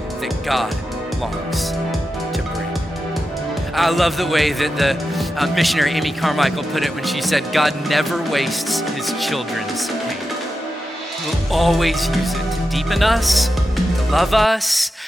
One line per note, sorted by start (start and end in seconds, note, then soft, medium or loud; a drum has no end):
0.00 1.31 B2 medium
0.00 0.18 A3 medium
0.00 1.31 A3 medium
0.00 0.19 B3 medium
0.00 0.19 C4 medium
0.00 0.19 D#4 medium
0.00 1.31 D#4 medium
0.00 0.19 F#4 medium
0.00 0.19 A4 medium
0.00 0.19 B4 loud
0.00 0.19 C5 medium
0.00 1.31 C5 medium
0.00 0.19 D#5 loud
0.00 0.32 D#5 medium
0.00 riser medium
0.10 closed hi-hat medium
0.20 0.26 A3 medium
0.20 0.42 B3 medium
0.20 0.27 C4 medium
0.20 0.27 D#4 medium
0.20 0.42 F#4 medium
0.20 0.27 F#4 medium
0.20 0.42 A4 medium
0.20 0.27 B4 loud
0.20 0.42 C5 medium
0.20 0.42 A5 loud
0.31 0.59 C5 medium
0.31 kick medium
0.31 closed hi-hat medium
0.50 0.57 A3 medium
0.50 0.72 B3 medium
0.50 0.57 C4 medium
0.50 0.58 D#4 medium
0.50 0.72 F#4 medium
0.50 0.58 F#4 medium
0.50 0.72 A4 medium
0.50 0.58 B4 medium
0.50 0.72 C5 medium
0.50 0.72 D#5 loud
0.50 closed hi-hat soft
0.50 high woodblock medium
0.57 closed hi-hat medium
0.71 kick loud
0.71 closed hi-hat medium
0.82 0.91 A3 medium
0.82 1.10 B3 medium
0.82 0.91 C4 medium
0.82 0.91 D#4 medium
0.82 1.10 F#4 medium
0.82 0.92 F#4 medium
0.82 1.10 A4 medium
0.82 0.92 B4 medium
0.82 1.10 C5 medium
0.82 1.10 D#5 medium
0.92 1.20 D#5 medium
0.92 closed hi-hat medium
1.12 1.51 E3 medium
1.12 1.51 E4 medium
1.12 1.51 G4 medium
1.12 1.51 D5 medium
1.12 1.51 F#5 loud
1.12 kick medium
1.12 closed hi-hat medium
1.23 1.50 G3 medium
1.23 1.51 B3 medium
1.23 1.51 D4 medium
1.23 1.51 E4 medium
1.23 1.51 D5 medium
1.33 3.15 E2 medium
1.33 3.15 D3 medium
1.33 3.15 G4 medium
1.33 closed hi-hat medium
1.33 high woodblock medium
1.52 1.82 E3 medium
1.52 1.82 G3 medium
1.52 1.82 B3 medium
1.52 1.82 D4 medium
1.52 1.82 E4 medium
1.52 1.82 G4 medium
1.52 1.83 B4 loud
1.52 1.82 D5 medium
1.52 1.81 E5 medium
1.52 1.82 F#5 loud
1.52 kick medium
1.52 closed hi-hat medium
1.73 closed hi-hat medium
1.84 2.05 E3 medium
1.84 1.90 G3 medium
1.84 1.90 B3 medium
1.84 1.90 D4 medium
1.84 2.05 E4 medium
1.84 1.90 E4 medium
1.84 2.05 G4 medium
1.84 1.91 B4 loud
1.84 2.05 D5 medium
1.84 2.12 E5 loud
1.84 2.05 A5 loud
1.94 kick medium
1.94 closed hi-hat medium
2.13 2.35 E3 medium
2.13 2.20 G3 medium
2.13 2.21 B3 medium
2.13 2.21 D4 medium
2.13 2.35 E4 medium
2.13 2.21 E4 medium
2.13 2.35 G4 medium
2.13 2.21 B4 loud
2.13 2.35 D5 medium
2.13 2.35 F#5 loud
2.13 2.48 F#5 medium
2.13 closed hi-hat soft
2.20 closed hi-hat medium
2.35 kick loud
2.35 closed hi-hat medium
2.45 2.73 E3 medium
2.45 2.54 G3 medium
2.45 2.54 B3 medium
2.45 2.55 D4 medium
2.45 2.73 E4 medium
2.45 2.55 E4 medium
2.45 2.73 G4 medium
2.45 2.55 B4 medium
2.45 2.73 D5 medium
2.45 2.73 F#5 medium
2.45 2.73 G5 medium
2.45 high woodblock medium
2.55 closed hi-hat medium
2.75 3.14 E3 medium
2.75 3.14 E4 medium
2.75 3.14 G4 medium
2.75 3.14 D5 medium
2.75 3.14 F#5 loud
2.75 kick medium
2.75 closed hi-hat medium
2.86 3.14 G3 medium
2.86 3.14 B3 medium
2.86 3.14 D4 medium
2.86 3.14 E4 medium
2.86 3.15 D5 medium
2.96 3.24 F#5 medium
2.96 closed hi-hat medium
3.15 4.78 D2 medium
3.15 4.78 C3 medium
3.15 3.45 D3 medium
3.15 3.45 F#3 medium
3.15 3.45 C4 medium
3.15 3.45 D4 medium
3.15 3.45 E4 medium
3.15 4.78 E4 medium
3.15 3.46 E4 medium
3.15 4.78 F#4 medium
3.15 3.46 A4 loud
3.15 3.45 C5 medium
3.15 3.45 F#5 loud
3.15 kick loud
3.15 closed hi-hat medium
3.28 3.54 E5 medium
3.37 closed hi-hat medium
3.47 3.69 D3 medium
3.47 3.53 F#3 medium
3.47 3.53 C4 medium
3.47 3.53 D4 medium
3.47 3.69 D4 medium
3.47 3.69 E4 medium
3.47 3.54 E4 medium
3.47 3.54 A4 loud
3.47 3.69 C5 medium
3.47 3.69 B5 medium
3.57 3.85 D5 medium
3.57 kick loud
3.57 closed hi-hat medium
3.77 3.98 D3 medium
3.77 3.84 F#3 medium
3.77 3.84 C4 medium
3.77 3.84 D4 medium
3.77 3.98 D4 medium
3.77 3.98 E4 medium
3.77 3.84 E4 medium
3.77 3.85 A4 loud
3.77 3.98 C5 medium
3.77 3.98 F#5 loud
3.77 closed hi-hat soft
3.77 high woodblock medium
3.83 closed hi-hat medium
3.98 kick loud
3.98 closed hi-hat medium
4.08 4.37 D3 medium
4.08 4.17 F#3 medium
4.08 4.18 C4 medium
4.08 4.37 D4 medium
4.08 4.18 D4 medium
4.08 4.37 E4 medium
4.08 4.18 E4 medium
4.08 4.18 A4 medium
4.08 4.37 C5 medium
4.08 4.37 F#5 medium
4.18 4.47 F#5 medium
4.18 closed hi-hat medium
4.39 4.77 D3 medium
4.39 4.77 D4 medium
4.39 4.77 E4 medium
4.39 4.77 C5 medium
4.39 4.77 F#5 loud
4.39 kick medium
4.39 closed hi-hat medium
4.49 4.77 F#3 medium
4.49 4.77 C4 medium
4.49 4.77 D4 medium
4.49 4.78 E4 medium
4.49 4.78 B4 medium
4.59 closed hi-hat medium
4.59 high woodblock medium
4.79 6.41 E2 medium
4.79 6.41 D3 medium
4.79 5.09 E3 medium
4.79 4.86 D4 medium
4.79 5.09 E4 medium
4.79 5.09 G4 medium
4.79 6.41 G4 medium
4.79 5.08 D5 loud
4.79 5.09 D5 medium
4.79 5.09 F#5 loud
4.79 kick medium
4.79 snare soft
4.79 closed hi-hat medium
5.00 5.07 E5 medium
5.00 closed hi-hat medium
5.11 5.32 E3 medium
5.11 5.32 E4 medium
5.11 5.32 G4 medium
5.11 5.32 D5 medium
5.11 5.38 D5 medium
5.11 5.32 A5 medium
5.11 snare soft
5.20 5.27 G4 medium
5.20 kick loud
5.20 closed hi-hat medium
5.41 5.62 E3 medium
5.41 5.47 D4 medium
5.41 5.62 E4 medium
5.41 5.62 G4 medium
5.41 5.62 D5 medium
5.41 5.69 E5 medium
5.41 5.62 F#5 loud
5.41 snare medium
5.41 closed hi-hat soft
5.46 closed hi-hat medium
5.61 5.68 E5 medium
5.61 kick loud
5.61 snare medium
5.61 closed hi-hat medium
5.72 6.00 E3 medium
5.72 6.00 E4 medium
5.72 6.00 G4 medium
5.72 6.00 D5 medium
5.72 6.00 F#5 medium
5.72 5.99 F#5 medium
5.72 high woodblock medium
5.81 5.88 G4 medium
5.81 closed hi-hat medium
6.02 6.41 E3 medium
6.02 6.09 D4 medium
6.02 6.41 E4 medium
6.02 6.41 G4 medium
6.02 6.41 D5 medium
6.02 6.41 F#5 loud
6.02 kick medium
6.02 closed hi-hat medium
6.22 6.51 D#5 medium
6.22 6.29 E5 medium
6.22 snare medium
6.22 closed hi-hat medium
6.43 7.84 B2 medium
6.43 7.84 A3 medium
6.43 6.72 B3 medium
6.43 7.84 D#4 medium
6.43 6.72 F#4 medium
6.43 6.50 A4 medium
6.43 6.72 A4 medium
6.43 6.72 C5 medium
6.43 7.84 C5 medium
6.43 6.72 D#5 loud
6.43 kick loud
6.43 snare medium
6.43 closed hi-hat medium
6.54 6.85 D#5 medium
6.63 6.70 D#4 medium
6.63 closed hi-hat medium
6.75 6.95 B3 medium
6.75 6.95 F#4 medium
6.75 6.95 A4 medium
6.75 6.95 C5 medium
6.75 6.95 A5 loud
6.84 7.12 C5 medium
6.84 6.90 D#5 medium
6.84 kick loud
6.84 closed hi-hat medium
7.04 7.25 B3 medium
7.04 7.25 F#4 medium
7.04 7.25 A4 medium
7.04 7.11 A4 medium
7.04 7.25 C5 medium
7.04 7.25 D#5 loud
7.04 snare medium
7.04 closed hi-hat soft
7.04 high woodblock medium
7.10 closed hi-hat medium
7.25 7.31 D#4 medium
7.25 kick loud
7.25 snare medium
7.25 closed hi-hat medium
7.36 7.63 B3 medium
7.36 7.63 F#4 medium
7.36 7.63 A4 medium
7.36 7.63 C5 medium
7.36 7.63 D#5 loud
7.45 7.52 D#5 medium
7.45 7.73 D#5 medium
7.45 closed hi-hat medium
7.56 snare medium
7.65 8.04 E3 medium
7.65 8.04 E4 medium
7.65 8.04 G4 medium
7.65 7.72 A4 medium
7.65 8.04 D5 medium
7.65 8.04 F#5 loud
7.65 kick medium
7.65 closed hi-hat medium
7.86 9.68 E2 medium
7.86 9.68 D3 medium
7.86 7.92 D4 medium
7.86 9.68 G4 medium
7.86 snare medium
7.86 closed hi-hat medium
7.86 high woodblock medium
8.06 8.35 E3 medium
8.06 8.35 E4 medium
8.06 8.35 G4 medium
8.06 8.35 D5 medium
8.06 8.13 E5 medium
8.06 8.35 E5 loud
8.06 8.35 F#5 loud
8.06 kick loud
8.06 snare medium
8.06 closed hi-hat medium
8.27 8.33 G4 medium
8.27 snare medium
8.27 closed hi-hat medium
8.38 8.59 E3 medium
8.38 8.59 E4 medium
8.38 8.59 G4 medium
8.38 8.59 D5 medium
8.38 8.69 E5 loud
8.38 8.59 A5 loud
8.47 8.54 D4 medium
8.47 kick loud
8.47 snare medium
8.47 closed hi-hat medium
8.67 8.88 E3 medium
8.67 8.88 E4 medium
8.67 8.88 G4 medium
8.67 8.88 D5 medium
8.67 8.74 E5 medium
8.67 9.01 F#5 medium
8.67 8.88 F#5 loud
8.67 snare medium
8.67 closed hi-hat soft
8.73 closed hi-hat medium
8.88 8.94 G4 medium
8.88 kick loud
8.88 snare medium
8.88 closed hi-hat medium
8.99 9.26 E3 medium
8.99 9.26 E4 medium
8.99 9.26 G4 medium
8.99 9.26 D5 medium
8.99 9.26 F#5 medium
8.99 9.26 G5 medium
8.99 high woodblock medium
9.08 9.15 D4 medium
9.08 snare medium
9.08 closed hi-hat medium
9.29 9.67 E3 loud
9.29 9.67 E4 medium
9.29 9.67 G4 medium
9.29 9.67 D5 medium
9.29 9.35 E5 medium
9.29 9.67 F#5 loud
9.29 kick medium
9.29 snare medium
9.29 closed hi-hat medium
9.49 9.56 G4 medium
9.49 9.82 F#5 loud
9.49 snare medium
9.49 closed hi-hat medium
9.69 11.31 D2 medium
9.69 11.31 C3 medium
9.69 9.98 D3 medium
9.69 9.98 D4 medium
9.69 9.76 D4 medium
9.69 9.98 E4 medium
9.69 11.31 E4 medium
9.69 11.31 F#4 medium
9.69 9.98 C5 medium
9.69 9.98 F#5 loud
9.69 kick loud
9.69 snare medium
9.69 closed hi-hat medium
9.81 10.08 E5 medium
9.81 snare medium
9.90 9.96 D5 medium
9.90 snare medium
9.90 closed hi-hat medium
10.01 10.22 D3 medium
10.01 10.22 D4 medium
10.01 10.22 E4 medium
10.01 10.22 C5 medium
10.01 10.22 B5 loud
10.01 snare medium
10.10 10.17 F#4 medium
10.10 10.39 D5 medium
10.10 kick loud
10.10 snare medium
10.10 closed hi-hat medium
10.22 snare medium
10.31 10.51 D3 medium
10.31 10.37 D4 medium
10.31 10.51 D4 medium
10.31 10.51 E4 medium
10.31 10.51 C5 medium
10.31 10.51 F#5 loud
10.31 snare medium
10.31 closed hi-hat soft
10.31 high woodblock medium
10.36 closed hi-hat medium
10.42 snare medium
10.51 reverse cymbal medium
11.12 closed hi-hat medium
11.18 closed hi-hat medium
11.24 closed hi-hat medium
11.28 closed hi-hat medium
11.33 11.62 E1 loud
11.33 11.62 E3 medium
11.33 11.62 E4 medium
11.33 11.62 G4 medium
11.33 11.62 D5 medium
11.33 11.61 D5 loud
11.33 11.62 F#5 loud
11.33 kick loud
11.33 closed hi-hat medium
11.33 crash loud
11.33 sub drop medium
11.53 closed hi-hat medium
11.64 11.92 E1 loud
11.64 11.85 E3 medium
11.64 11.85 E4 medium
11.64 11.85 G4 medium
11.64 11.95 D5 loud
11.64 11.85 D5 medium
11.64 11.85 A5 loud
11.74 closed hi-hat medium
11.94 12.23 E1 medium
11.94 12.15 E3 medium
11.94 12.15 E4 medium
11.94 12.15 G4 medium
11.94 12.15 D5 medium
11.94 12.27 E5 medium
11.94 12.15 F#5 loud
11.94 closed hi-hat medium
11.94 high woodblock medium
12.14 snare loud
12.14 closed hi-hat medium
12.26 12.53 E1 loud
12.26 12.53 E3 medium
12.26 12.53 E4 medium
12.26 12.53 G4 medium
12.26 12.53 D5 medium
12.26 12.52 F#5 medium
12.26 12.53 F#5 medium
12.35 closed hi-hat medium
12.35 high woodblock medium
12.55 12.94 E1 medium
12.55 12.94 E3 medium
12.55 12.94 E4 medium
12.55 12.94 G4 medium
12.55 12.94 D5 medium
12.55 12.94 F#5 loud
12.55 closed hi-hat medium
12.76 13.04 D#5 loud
12.76 closed hi-hat medium
12.87 high woodblock medium
12.96 13.25 B1 loud
12.96 13.25 B3 medium
12.96 13.25 F#4 medium
12.96 13.25 A4 medium
12.96 13.25 C5 medium
12.96 13.25 D#5 loud
12.96 kick loud
12.96 closed hi-hat medium
13.07 13.34 D#5 medium
13.16 closed hi-hat medium
13.28 13.55 B1 loud
13.28 13.48 B3 medium
13.28 13.48 F#4 medium
13.28 13.48 A4 medium
13.28 13.48 C5 medium
13.28 13.48 A5 loud
13.37 13.65 C5 loud
13.37 closed hi-hat medium
13.57 13.87 B1 loud
13.57 13.78 B3 medium
13.57 13.78 F#4 medium
13.57 13.78 A4 medium
13.57 13.78 C5 medium
13.57 13.78 D#5 loud
13.57 kick loud
13.57 closed hi-hat medium
13.57 high woodblock medium
13.78 snare loud
13.78 closed hi-hat medium
13.89 14.17 B1 loud
13.89 14.16 B3 medium
13.89 14.16 F#4 medium
13.89 14.16 A4 medium
13.89 14.16 C5 medium
13.89 14.16 D#5 medium
13.98 14.26 D#5 loud
13.98 closed hi-hat medium
14.09 high woodblock medium
14.18 14.45 E1 loud
14.18 14.45 E3 medium
14.18 14.45 E4 medium
14.18 14.45 G4 medium
14.18 14.45 D5 medium
14.18 14.45 F#5 loud
14.18 closed hi-hat medium
14.39 closed hi-hat medium